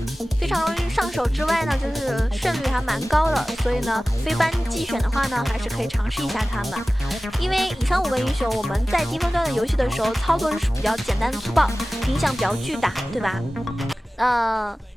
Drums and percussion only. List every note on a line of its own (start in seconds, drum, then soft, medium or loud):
0.08 cross-stick soft
0.08 open hi-hat loud
0.08 shaker medium
0.20 closed hi-hat soft
0.20 shaker medium
0.31 kick loud
0.31 closed hi-hat medium
0.31 open hi-hat medium
0.31 shaker soft
0.43 closed hi-hat soft
0.55 open hi-hat loud
0.55 shaker medium
0.66 cross-stick medium
0.66 snare medium
0.66 closed hi-hat soft
0.66 shaker medium
0.78 kick loud
0.78 snare loud
0.78 clap loud
0.78 closed hi-hat medium
0.78 shaker soft
0.78 shaker medium
0.90 closed hi-hat medium
1.01 open hi-hat loud
1.01 shaker loud
1.01 shaker medium
1.13 closed hi-hat soft
1.13 closed hi-hat medium
1.13 shaker medium
1.25 kick loud
1.25 cross-stick medium
1.25 closed hi-hat medium
1.25 shaker medium
1.25 shaker soft
1.37 snare soft
1.37 closed hi-hat soft
1.48 snare medium
1.48 open hi-hat loud
1.48 shaker medium
1.61 closed hi-hat soft
1.61 shaker medium
1.72 kick loud
1.72 snare loud
1.72 clap loud
1.72 closed hi-hat medium
1.72 shaker medium
1.72 shaker soft
1.95 cross-stick soft
1.95 open hi-hat loud
1.95 shaker medium
2.08 closed hi-hat soft
2.08 shaker medium
2.18 kick loud
2.18 closed hi-hat medium
2.18 shaker medium
2.18 shaker soft
2.42 open hi-hat loud
2.42 shaker medium
2.54 cross-stick medium
2.54 snare medium
2.54 clap soft
2.54 closed hi-hat soft
2.54 shaker medium
2.65 kick loud
2.65 snare loud
2.65 clap loud
2.65 closed hi-hat medium
2.65 shaker soft
2.66 shaker medium
2.78 closed hi-hat soft
2.88 open hi-hat loud
2.88 shaker loud
2.88 shaker medium
3.01 snare soft
3.01 closed hi-hat soft
3.01 shaker medium
3.12 kick loud
3.12 cross-stick medium
3.12 closed hi-hat medium
3.12 shaker soft
3.12 shaker medium
3.24 snare soft
3.24 closed hi-hat soft
3.36 snare medium
3.36 open hi-hat loud
3.36 shaker loud
3.36 shaker medium
3.48 snare medium
3.48 closed hi-hat soft
3.48 shaker medium
3.58 kick loud
3.58 snare loud
3.58 clap loud
3.58 closed hi-hat medium
3.58 shaker medium
3.58 shaker soft
3.83 cross-stick soft
3.83 open hi-hat loud
3.83 shaker medium
3.95 closed hi-hat soft
3.95 shaker medium
4.06 kick loud
4.06 snare loud
4.06 closed hi-hat medium
4.06 shaker soft
4.06 shaker medium
4.18 closed hi-hat soft
4.30 open hi-hat loud
4.30 shaker loud
4.30 shaker medium
4.41 cross-stick medium
4.41 snare medium
4.41 closed hi-hat soft
4.41 shaker medium
4.52 kick loud
4.52 snare loud
4.52 clap loud
4.52 closed hi-hat medium
4.52 shaker soft
4.52 shaker medium
4.65 closed hi-hat soft
4.76 open hi-hat loud
4.76 shaker medium
4.89 closed hi-hat soft
4.89 shaker medium
5.00 kick loud
5.00 cross-stick medium
5.00 closed hi-hat medium
5.00 shaker medium
5.00 shaker soft
5.12 snare soft
5.12 closed hi-hat soft
5.23 snare medium
5.23 open hi-hat loud
5.23 shaker medium
5.23 shaker loud
5.36 closed hi-hat soft
5.36 shaker medium
5.47 kick loud
5.47 snare loud
5.47 clap loud
5.47 closed hi-hat medium
5.47 shaker medium
5.47 shaker soft
5.69 cross-stick soft
5.69 open hi-hat loud
5.69 shaker medium
5.82 closed hi-hat soft
5.82 shaker medium
5.93 kick loud
5.93 closed hi-hat medium
5.93 shaker soft
5.93 shaker medium
6.17 open hi-hat loud
6.17 high woodblock medium
6.17 shaker medium
6.29 cross-stick medium
6.29 snare medium
6.29 clap soft
6.29 shaker medium
6.40 kick loud
6.40 snare loud
6.40 clap loud
6.40 closed hi-hat medium
6.40 shaker medium
6.40 shaker soft
6.53 closed hi-hat soft
6.53 high woodblock medium
6.64 open hi-hat loud
6.64 shaker medium
6.76 snare soft
6.76 closed hi-hat soft
6.76 high woodblock medium
6.76 shaker soft
6.87 kick loud
6.87 cross-stick medium
6.87 closed hi-hat medium
6.87 shaker medium
6.87 shaker soft
6.99 snare soft
6.99 closed hi-hat soft
7.11 snare medium
7.11 open hi-hat loud
7.11 shaker medium
7.22 closed hi-hat soft
7.22 shaker soft
7.34 kick loud
7.34 snare loud
7.34 clap loud
7.34 closed hi-hat medium
7.34 shaker medium
7.34 shaker soft
7.58 cross-stick soft
7.58 open hi-hat loud
7.58 shaker medium
7.70 closed hi-hat soft
7.70 shaker soft
7.81 kick loud
7.81 closed hi-hat medium
7.81 open hi-hat medium
7.81 shaker soft
7.93 closed hi-hat soft
8.04 open hi-hat loud
8.04 high woodblock medium
8.04 shaker medium
8.17 cross-stick medium
8.17 snare medium
8.17 closed hi-hat soft
8.17 shaker medium
8.28 kick loud
8.28 snare loud
8.28 clap loud
8.28 closed hi-hat medium
8.28 shaker medium
8.28 shaker soft
8.40 closed hi-hat medium
8.40 high woodblock medium
8.51 open hi-hat loud
8.51 shaker medium
8.63 closed hi-hat soft
8.63 closed hi-hat medium
8.63 high woodblock medium
8.63 shaker soft
8.75 kick loud
8.75 cross-stick medium
8.75 closed hi-hat medium
8.75 shaker soft
8.75 shaker medium
8.87 snare soft
8.87 closed hi-hat soft
8.98 snare medium
8.98 open hi-hat loud
8.98 shaker medium
9.10 closed hi-hat soft
9.10 shaker soft
9.21 kick loud
9.21 snare loud
9.21 clap loud
9.21 closed hi-hat medium
9.21 shaker medium
9.21 shaker soft
9.45 cross-stick soft
9.45 open hi-hat loud
9.45 shaker medium
9.58 closed hi-hat soft
9.58 shaker soft
9.68 kick loud
9.68 closed hi-hat medium
9.68 shaker medium
9.68 shaker soft
9.91 open hi-hat loud
9.91 high woodblock medium
9.91 shaker medium
10.04 cross-stick medium
10.04 snare medium
10.04 clap soft
10.04 shaker soft
10.15 kick loud
10.15 snare loud
10.15 clap loud
10.15 closed hi-hat medium
10.15 shaker soft
10.15 shaker medium
10.28 closed hi-hat medium
10.28 high woodblock medium
10.39 open hi-hat loud
10.39 shaker medium
10.51 snare soft
10.51 closed hi-hat medium
10.51 high woodblock medium
10.51 shaker soft
10.63 kick loud
10.63 cross-stick medium
10.63 closed hi-hat medium
10.63 shaker medium
10.63 shaker soft
10.74 snare soft
10.74 closed hi-hat soft
10.86 snare medium
10.86 open hi-hat loud
10.86 shaker medium
10.97 snare medium
10.97 shaker soft
11.08 kick loud
11.08 snare loud
11.08 clap loud
11.08 closed hi-hat medium
11.08 shaker soft
11.08 shaker medium
11.22 closed hi-hat soft
11.32 cross-stick soft
11.32 open hi-hat loud
11.32 shaker medium
11.45 snare medium
11.45 closed hi-hat soft
11.45 shaker soft
11.56 kick loud
11.56 snare loud
11.56 closed hi-hat medium
11.56 high tom medium
11.56 shaker soft
11.56 shaker medium
11.68 snare loud
11.68 closed hi-hat soft
11.68 high tom medium
11.68 shaker medium
11.80 snare medium
11.80 snare loud
11.80 open hi-hat loud
11.80 high woodblock medium
11.80 shaker medium
11.91 cross-stick medium
11.91 snare loud
11.91 snare medium
11.91 shaker soft
11.91 shaker medium
12.02 kick loud
12.02 snare loud
12.02 clap loud
12.02 closed hi-hat medium
12.02 mid tom medium
12.02 shaker medium
12.02 shaker soft
12.15 snare loud
12.15 clap soft
12.15 closed hi-hat medium
12.15 mid tom medium
12.15 high woodblock medium
12.15 shaker medium
12.26 snare loud
12.26 open hi-hat loud
12.26 shaker medium
12.38 snare medium
12.38 closed hi-hat soft
12.38 closed hi-hat medium
12.38 high woodblock medium
12.38 shaker medium
12.50 crash medium
12.97 clap loud
13.67 high woodblock medium
13.79 clap soft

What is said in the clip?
非常容易上手之外呢，就是胜率还蛮高的，所以呢，非班季选的话呢，还是可以尝试一下他们，因为以上五个英雄我们在低分段的游戏的时候操作是比较简单粗暴，影响比较巨大，对吧？嗯。